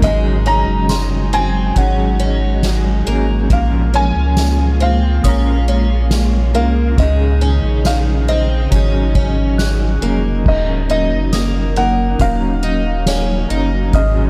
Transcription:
Already playing: D#4 D#6
0.00 G#1 G#2 C#3 F#3 G#3 D#5, kick, closed hi-hat
0.05 C#4 D#4 G#4
0.46 C#4 A#5
0.67 F#1
0.89 C6, snare, closed hi-hat, tambourine
1.33 C4 G#5
1.74 G#1 F#3 C#4 D#4 F#5, kick, closed hi-hat
1.79 G#4
2.20 C#4
2.63 snare, closed hi-hat, tambourine
3.05 G#1 A#3 C#4 D#4 G#4
3.10 F#3
3.47 A#1 A#2 F3 G#3 A#3 F4, kick, closed hi-hat
3.52 C#4 F4 A#4 F5
3.94 C#4 G#5
4.16 C#2
4.37 snare, closed hi-hat, tambourine
4.80 C4 F5
5.23 A#1 G#3 C#4 F4 D#6, kick, closed hi-hat
5.27 A#4
5.68 C#4
6.11 snare, closed hi-hat, tambourine
6.53 C2 A#3 C#4 F4 A#4 F5
6.58 G#3
6.95 C#2 C#3 D#3 G#3 D#4 D#5, kick, closed hi-hat
7.00 C#4 D#4 G#4
7.41 C#4
7.63 A#1
7.85 F5, snare, closed hi-hat, tambourine
8.28 C4 D#5
8.70 G#1 F#3 C#4 D#4, kick, closed hi-hat
8.75 G#4
9.15 C#4, kick
9.58 F#6, snare, closed hi-hat, tambourine
10.01 F1 A#3 C#4 D#4 G#4
10.06 F#3
10.43 D#1 D#3 F#3 A#3 C#4 D#4, kick, crash
10.48 C#4 D#4 A#4 D#5
10.90 D#4 D#5
11.11 F#1
11.33 A#3 D#6, snare, closed hi-hat, tambourine
11.76 A#3 F#5
12.18 D#1 F#3 C#4 D#4 F5, kick, closed hi-hat
12.23 A#4
12.63 D#4
13.06 C#4, snare, closed hi-hat, tambourine
13.48 F#1 D#4 A#4
13.53 C#4
13.91 G#1 G#2 C#3 F#3 G#3 D#4 D#6 F6, kick, closed hi-hat
13.95 C#4 D#4 G#4 D#5

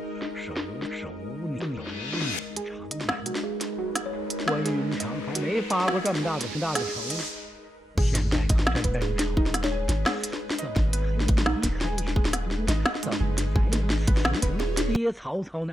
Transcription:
Already playing: G#3 D#4 A#4 D#5
0.22 snare
0.56 snare
0.82 snare
1.61 snare
1.70 reverse cymbal
1.87 snare
2.13 snare
2.21 snare
2.39 G#3 D#4 A#4 B4, riser
2.56 G#4, closed hi-hat
2.91 D#5, closed hi-hat
3.01 snare
3.09 snare
3.26 F#4, closed hi-hat
3.35 snare
3.44 G#4
3.61 snare, closed hi-hat
3.78 F#4
3.95 snare, closed hi-hat
4.06 C#5
4.13 G#4
4.30 closed hi-hat
4.40 snare
4.48 snare
4.65 G#4, snare, closed hi-hat
4.92 snare
5.00 D#5, closed hi-hat
5.35 F#4, closed hi-hat
5.70 closed hi-hat
5.80 snare
5.88 F#4, snare
6.06 closed hi-hat
6.15 snare
6.23 G#4
6.41 snare, closed hi-hat
6.75 G#4, snare, closed hi-hat
7.10 D#5, closed hi-hat
7.20 snare
7.96 G#1 G#3 D#4 G#4 B4, kick, crash, sub drop
8.15 snare, closed hi-hat
8.32 snare
8.49 G#1 D#5, kick, closed hi-hat
8.59 snare
8.67 A#1, snare
8.76 snare
8.84 D#1 B4, kick, closed hi-hat
9.02 G#4, snare
9.19 snare, closed hi-hat
9.37 D#4, kick
9.46 snare
9.54 snare, closed hi-hat
9.64 C#5, snare
9.72 G#5
9.89 G#1, snare, closed hi-hat
10.06 G#4, snare
10.24 closed hi-hat
10.33 snare
10.50 snare
10.59 D#5, closed hi-hat
10.76 G#1, kick, snare
10.93 B4, closed hi-hat
11.20 snare
11.28 G#1, kick, closed hi-hat
11.38 snare
11.46 A#1 D#4, snare
11.63 D#1, kick, snare, closed hi-hat
11.81 G#5, snare
11.98 closed hi-hat
12.08 snare
12.16 G#4, kick
12.25 snare
12.33 snare, closed hi-hat
12.51 snare
12.68 G#1 D#5, snare, closed hi-hat
12.86 snare
12.95 snare
13.03 G#3, closed hi-hat
13.12 snare
13.20 F#1 G#4
13.38 snare, closed hi-hat
13.47 G#1
13.55 G#1 G#4 C#5, kick
13.73 snare, closed hi-hat
13.90 snare
14.07 G#1 B4, kick, closed hi-hat
14.17 snare
14.25 A#1, snare
14.34 snare
14.42 D#1 B4, kick, closed hi-hat
14.60 G#4, snare
14.77 snare, closed hi-hat

